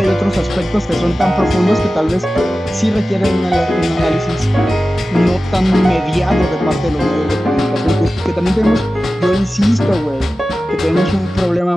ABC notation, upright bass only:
X:1
M:4/4
L:1/8
Q:"Swing" 1/4=207
K:Gb
V:1 name="Upright bass" clef=bass
=G,,,2 =B,,,2 =A,,,2 B,,,2 | D,,2 A,,2 G,, z B,,2 | F,,2 =G,,2 =A,,2 F,,2 | =E,,2 ^D,, z =B,,,2 ^G,,,2 |
G,,,2 B,,,2 G,,,2 B,,,2 | =B,,, z ^C,,2 ^D,,2 C,,2 | F,,2 =G,,2 B,,2 A,,2 | [K:Bbm] F,,2 D,,2 A,,,2 B,,,2 |
_C,,2 A,,,2 B,,,2 =D,, z | E,,2 F,, z G,,2 B,,2 |]